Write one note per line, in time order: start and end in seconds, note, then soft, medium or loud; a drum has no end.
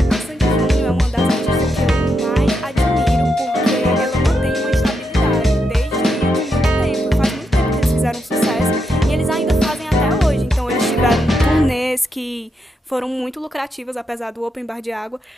0.00 0.10 F4 loud
0.00 kick medium
0.11 snare loud
0.11 tambourine medium
0.40 0.63 A1 loud
0.40 0.91 G3 medium
0.40 0.63 A3 medium
0.40 0.91 A3 medium
0.40 0.91 C4 medium
0.40 0.63 D#4 medium
0.40 0.91 D#4 medium
0.40 0.63 G4 loud
0.40 0.63 C5 medium
0.40 kick medium
0.40 closed hi-hat medium
0.40 tambourine medium
0.59 closed hi-hat soft
0.69 kick loud
0.69 closed hi-hat medium
0.69 tambourine medium
0.89 0.97 F2 medium
1.00 kick medium
1.00 closed hi-hat medium
1.00 tambourine medium
1.17 1.26 F2 loud
1.17 1.63 G3 medium
1.17 1.64 A3 medium
1.17 1.35 A3 medium
1.17 1.64 C4 medium
1.17 1.64 D#4 loud
1.17 1.35 D#4 medium
1.17 1.34 G4 medium
1.17 1.34 C5 medium
1.17 closed hi-hat soft
1.29 snare loud
1.29 tambourine loud
1.46 1.57 F1 loud
1.46 1.64 A3 medium
1.46 1.64 D#4 medium
1.46 1.64 G4 medium
1.46 1.63 C5 medium
1.59 1.73 D#1 medium
1.59 open hi-hat medium
1.59 tambourine soft
1.76 1.89 E1 medium
1.76 1.89 A3 medium
1.76 1.88 D#4 medium
1.76 1.89 G4 medium
1.76 1.88 D5 medium
1.76 closed hi-hat medium
1.89 2.11 F1 loud
1.89 2.47 G3 loud
1.89 2.47 A3 medium
1.89 2.47 C4 medium
1.89 2.47 D4 medium
1.89 2.08 D#4 medium
1.89 kick loud
1.89 closed hi-hat medium
2.07 closed hi-hat soft
2.19 closed hi-hat medium
2.19 tambourine medium
2.36 2.45 A1 medium
2.36 kick medium
2.36 closed hi-hat medium
2.48 2.57 D#5 loud
2.48 snare loud
2.48 tambourine medium
2.66 closed hi-hat soft
2.75 3.00 C2 medium
2.75 3.28 G3 medium
2.75 2.97 A3 medium
2.75 3.28 A3 medium
2.75 3.28 C4 medium
2.75 2.98 D#4 loud
2.75 2.86 D#4 medium
2.75 2.98 G4 medium
2.75 2.98 C5 medium
2.75 3.43 F5 loud
2.75 kick medium
2.75 closed hi-hat medium
2.75 tambourine medium
2.85 3.32 F4 medium
2.96 closed hi-hat soft
3.07 3.29 D#2 loud
3.07 kick loud
3.07 closed hi-hat medium
3.07 tambourine medium
3.25 closed hi-hat soft
3.37 closed hi-hat medium
3.37 tambourine medium
3.48 3.56 F5 medium
3.54 4.01 G3 medium
3.54 4.01 A3 medium
3.54 3.74 A3 medium
3.54 4.01 C4 medium
3.54 4.01 D#4 medium
3.54 3.73 D#4 medium
3.54 3.73 G4 medium
3.54 3.73 D5 medium
3.54 3.94 D#5 medium
3.54 closed hi-hat medium
3.66 snare loud
3.66 tambourine loud
3.83 3.94 F2 loud
3.83 4.03 A3 medium
3.83 4.03 D#4 medium
3.83 4.02 G4 medium
3.83 4.02 C5 loud
3.83 closed hi-hat soft
3.96 4.05 C5 medium
3.96 open hi-hat medium
4.12 4.26 E1 medium
4.12 4.26 A3 soft
4.12 4.26 D#4 medium
4.12 4.25 G4 medium
4.12 4.25 C5 medium
4.12 closed hi-hat medium
4.25 4.48 F1 loud
4.25 4.84 G3 medium
4.25 4.84 A3 medium
4.25 4.84 C4 medium
4.25 4.84 D#4 medium
4.25 4.85 C5 medium
4.25 kick loud
4.25 closed hi-hat medium
4.55 closed hi-hat medium
4.55 tambourine medium
4.72 4.82 F1 medium
4.72 kick medium
4.72 closed hi-hat medium
4.85 6.01 D#5 medium
4.85 snare loud
4.85 tambourine loud
5.03 closed hi-hat soft
5.14 5.38 A1 medium
5.14 5.66 G3 medium
5.14 5.35 A3 loud
5.14 5.66 A3 medium
5.14 5.66 C4 medium
5.14 5.36 D#4 loud
5.14 5.66 D#4 medium
5.14 5.36 G4 loud
5.14 5.36 C5 loud
5.14 kick medium
5.14 closed hi-hat medium
5.14 tambourine soft
5.33 closed hi-hat soft
5.44 5.67 C2 loud
5.44 kick medium
5.44 closed hi-hat loud
5.44 tambourine medium
5.75 kick medium
5.75 closed hi-hat medium
5.75 tambourine medium
5.91 6.39 G3 medium
5.91 6.39 A3 medium
5.91 6.09 A3 medium
5.91 6.39 C4 medium
5.91 5.98 D4 medium
5.91 6.09 D#4 medium
5.91 6.09 G4 medium
5.91 6.08 C5 medium
5.91 closed hi-hat soft
6.00 6.42 D#4 loud
6.04 snare loud
6.04 tambourine medium
6.21 6.31 F2 loud
6.21 6.39 A3 medium
6.21 6.39 D#4 medium
6.21 6.38 G4 medium
6.21 6.38 C5 medium
6.35 open hi-hat medium
6.35 tambourine soft
6.51 6.64 E1 medium
6.51 6.64 A3 medium
6.51 6.64 D#4 medium
6.51 6.64 G4 medium
6.51 6.63 D5 medium
6.51 closed hi-hat medium
6.64 6.86 F1 loud
6.64 7.22 G3 loud
6.64 7.22 A3 medium
6.64 7.22 C4 medium
6.64 6.83 D#4 loud
6.64 7.23 D#4 medium
6.64 kick loud
6.64 closed hi-hat medium
6.64 tambourine soft
6.82 closed hi-hat soft
6.94 closed hi-hat medium
6.94 tambourine medium
7.12 7.21 A1 medium
7.12 kick loud
7.12 closed hi-hat medium
7.24 snare loud
7.24 tambourine loud
7.41 closed hi-hat soft
7.52 7.75 C2 medium
7.52 8.04 G3 medium
7.52 7.74 A3 medium
7.52 8.04 A3 medium
7.52 8.04 C4 medium
7.52 7.74 D#4 medium
7.52 8.04 D#4 medium
7.52 7.74 G4 loud
7.52 7.75 C5 medium
7.52 kick loud
7.52 closed hi-hat medium
7.52 tambourine soft
7.72 closed hi-hat soft
7.83 8.05 D#2 medium
7.83 kick loud
7.83 closed hi-hat medium
7.83 tambourine medium
8.13 closed hi-hat medium
8.13 tambourine medium
8.31 8.77 G3 medium
8.31 8.77 A3 medium
8.31 8.48 A3 medium
8.31 8.77 C4 medium
8.31 8.48 D#4 medium
8.31 8.77 D#4 loud
8.31 8.47 G4 medium
8.31 8.47 D5 medium
8.31 closed hi-hat soft
8.42 snare loud
8.42 tambourine loud
8.59 8.69 F2 loud
8.59 8.77 A3 medium
8.59 8.77 D#4 medium
8.59 8.77 G4 medium
8.59 8.77 C5 loud
8.59 closed hi-hat soft
8.73 open hi-hat medium
8.73 tambourine soft
8.90 8.99 E1 loud
8.90 9.03 A3 medium
8.90 9.02 D#4 medium
8.90 9.02 G4 medium
8.90 9.02 C5 medium
8.90 closed hi-hat medium
9.02 9.24 F1 loud
9.02 9.61 G3 medium
9.02 9.61 A3 medium
9.02 9.61 C4 medium
9.02 9.10 D4 medium
9.02 kick loud
9.02 closed hi-hat medium
9.02 tambourine soft
9.09 9.64 D#4 loud
9.31 closed hi-hat medium
9.31 tambourine medium
9.50 9.59 F1 medium
9.50 kick medium
9.50 closed hi-hat medium
9.61 snare loud
9.61 tambourine loud
9.80 closed hi-hat soft
9.91 10.14 A1 medium
9.91 10.42 G3 medium
9.91 10.14 A3 medium
9.91 10.42 A3 medium
9.91 10.42 C4 medium
9.91 10.42 D#4 loud
9.91 10.14 D#4 medium
9.91 10.14 G4 loud
9.91 10.14 C5 medium
9.91 kick medium
9.91 closed hi-hat medium
9.91 tambourine soft
10.11 closed hi-hat soft
10.21 10.43 C2 loud
10.21 kick loud
10.21 closed hi-hat medium
10.21 tambourine medium
10.50 kick medium
10.50 closed hi-hat medium
10.50 tambourine medium
10.68 11.15 G3 medium
10.68 11.15 A3 medium
10.68 10.88 A3 medium
10.68 11.15 C4 medium
10.68 10.88 D#4 medium
10.68 11.15 F4 medium
10.68 10.87 G4 medium
10.68 10.87 C5 medium
10.68 closed hi-hat soft
10.79 snare medium
10.79 tambourine loud
10.97 11.07 F1 medium
10.97 11.17 A3 medium
10.97 11.17 D#4 medium
10.97 11.17 G4 medium
10.97 11.16 C5 medium
11.09 11.28 D#1 loud
11.09 snare medium
11.09 tambourine soft
11.28 11.37 E1 medium
11.28 11.39 A3 medium
11.28 11.40 D#4 medium
11.28 11.40 G4 medium
11.28 11.40 D5 medium
11.28 snare medium
11.40 11.68 F1 loud
11.40 11.68 G3 medium
11.40 11.61 A3 medium
11.40 11.68 A3 medium
11.40 11.68 C4 medium
11.40 11.68 D#4 medium
11.40 11.61 D#4 medium
11.40 11.62 D#4 medium
11.40 11.61 G4 medium
11.40 11.61 C5 medium
11.40 kick loud
11.40 crash medium
11.40 tambourine medium